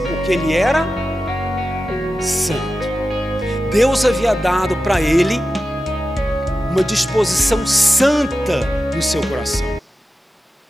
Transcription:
<<
  \new Staff \with { instrumentName = "Glockenspiel" } { \time 4/4 \key cis \dorian \tempo 4 = 98 r1 | r1 | r4 gis''2 r4 | r1 | }
  \new Staff \with { instrumentName = "Flute section" } { \time 4/4 \key cis \dorian << { <fis'' cis'''>1 | <gis'' dis'''>1~ | <gis'' dis'''>1~ | <gis'' dis'''>1 | } \\ { <ais' cis''>1 | <bis' dis''>1 | cis''1~ | cis''1 | } >> }
  \new Staff \with { instrumentName = "Soft synth lead" } { \time 4/4 \key cis \dorian cis''8 dis''8 e''4 fis''4 fis'4 | gis'8 bis'4 ais'8 bis'4. r8 | e''4 dis''4 cis''8 e''4 r8 | r4. b'8 cis''8 dis''8 gis'4 | }
  \new Staff \with { instrumentName = "Clean electric guitar" } { \time 4/4 \key cis \dorian <fis, ais'>8 cis'8 ais'8 cis'8 ais8 cis'8 ais8 cis'8 | <gis, gis'>8 dis'8 gis'8 dis'8 bis8 dis'8 bis8 dis'8 | <cis gis'>4 gis'8 dis'8 cis'4 cis'8 dis'8 | <cis gis'>8 dis'8 gis'8 dis'8 cis'8 dis'8 cis'8 dis'8 | }
  \new Staff \with { instrumentName = "Analog synth bass" } { \clef bass \time 4/4 \key cis \dorian fis,,4. fis,,8 fis,,4 e,,8 fis,,8 | gis,,4. gis,,8 gis,,4. bis,,8 | cis,4. cis,8 cis,4 b,,8 b,,8 | cis,4. cis,8 cis,4. e,,8 | }
  \new DrumStaff \with { instrumentName = "Drums" } \drummode { \time 4/4 r4 r4 r4 r4 | r4 r4 r4 r4 | <hh bd>8 hh8 <hh sn>8 hh8 <hh bd>8 <hh bd>8 <hh sn>8 hh8 | <hh bd>8 hh8 <hh sn>8 hh8 <hh bd>8 hh8 <hh sn>8 <hh bd>8 | }
>>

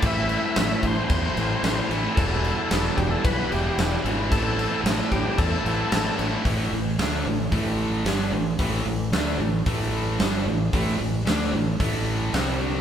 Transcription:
<<
  \new Staff \with { instrumentName = "Tonewheel organ" } { \time 4/4 \key a \minor \tempo 4 = 112 e''8. e''8. c''8 c''4. r8 | a'4. g'16 a'16 b'8 g'4 r8 | a'4 r8 g'8 a'4. r8 | r1 |
r1 | r1 | }
  \new Staff \with { instrumentName = "Overdriven electric guitar" } { \time 4/4 \key a \minor <a, e a c' e'>8. <a c' e'>16 <a, e a c' e'>8. <a c' e'>8 <a c' e'>16 <e a c' e'>8 <a, e a c' e'>8 <e a c' e'>16 <a c' e'>16 | <e, b, e g b e'>8. <e g b e'>16 <e, b, e g b e'>8. <e g b e'>8 <e g b e'>16 <e g b e'>8 <e, b, e g b e'>8 <e g b e'>16 <e g b e'>16 | <a, e a c' e'>8. <a c' e'>16 <a, e a c' e'>8. <a c' e'>8 <a c' e'>16 <e a c' e'>8 <a, e a c' e'>8 <e a c' e'>16 <a c' e'>16 | <a, e a>8 <a, e>8 <d a d'>8 <a, e>8 <a, e a>4 <g, d g>8 <a, e>8 |
<a, e a>8 <a, e>8 <d a d'>8 <a, e>8 <a, e a>4 <g, d g>8 <a, e>8 | <a, e a>8 <a, e>8 <d a d'>8 <a, e>8 <a, e a>4 <c g c'>4 | }
  \new Staff \with { instrumentName = "Distorted electric guitar" } { \clef bass \time 4/4 \key a \minor <a, e a>2.~ <a, e a>8 <a, e a>8 | <e, b, e>2.~ <e, b, e>8 <e, b, e>8 | <a, e a>2.~ <a, e a>8 <a, e a>8 | <a, e a>8 <a, e>8 <d a d'>8 <a, e>8 <a, e a>4 <g, d g>8 <a, e>8 |
<a, e a>8 <a, e>8 <d a d'>8 <a, e>8 <a, e a>4 <g, d g>8 <a, e>8 | <a, e a>8 <a, e>8 <d a d'>8 <a, e>8 <a, e a>4 <c g c'>4 | }
  \new Staff \with { instrumentName = "Fingered electric bass" } { \clef bass \time 4/4 \key a \minor a,,4 a,,8 a,,8 e,8 a,,8 a,,8 a,,8 | e,,4 e,,8 e,,8 b,,8 e,,8 e,,8 gis,,8 | a,,4 a,,8 a,,8 e,8 a,,8 a,,8 a,,8 | a,,8 a,,8 d,8 a,,8 a,,4 g,,8 a,,8 |
a,,8 a,,8 d,8 a,,8 a,,4 g,,8 a,,8 | a,,8 a,,8 d,8 a,,8 a,,4 c,4 | }
  \new DrumStaff \with { instrumentName = "Drums" } \drummode { \time 4/4 <cymc bd>8 cymc8 <cymc sn>8 <cymc bd>8 <cymc bd>8 cymc8 <cymc sn>8 cymc8 | <cymc bd>8 cymc8 <cymc sn>8 <cymc bd>8 <cymc bd>8 cymc8 <cymc sn>8 cymc8 | <cymc bd>8 cymc8 <cymc sn>8 <cymc bd>8 <cymc bd>8 cymc8 <cymc sn>8 cymc8 | <hho bd>4 <hho sn>4 <hho bd>4 <hho sn>4 |
<hho bd>4 <hho sn>4 <hho bd>4 <hho sn>4 | <hho bd>4 <hho sn>4 <hho bd>4 <hho sn>4 | }
>>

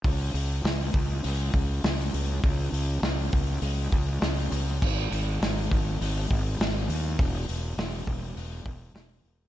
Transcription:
<<
  \new Staff \with { instrumentName = "Fingered electric bass" } { \clef bass \time 4/4 \key gis \phrygian \tempo 4 = 101 cis,8 cis,8 cis,8 cis,8 cis,8 cis,8 cis,8 cis,8 | cis,8 cis,8 cis,8 cis,8 cis,8 cis,8 cis,8 cis,8 | gis,,8 gis,,8 gis,,8 gis,,8 gis,,8 gis,,8 gis,,8 dis,8 | e,,8 e,,8 e,,8 e,,8 e,,8 e,,8 e,,8 e,,8 | }
  \new DrumStaff \with { instrumentName = "Drums" } \drummode { \time 4/4 <hho bd>8 hho8 <hho sn>8 <hho bd>8 hho8 <hho bd>8 <hho sn>8 hho8 | <hho bd>8 hho8 <hho sn>8 <hho bd>8 hho8 <hho bd>8 <hho sn>8 hho8 | <cymc bd>8 hho8 <hho sn>8 <hho bd>8 hho8 <hho bd>8 <hho sn>8 hho8 | <hho bd>8 hho8 <hho sn>8 <hho bd>8 hho8 <hho bd>8 <hho sn>8 hho8 | }
>>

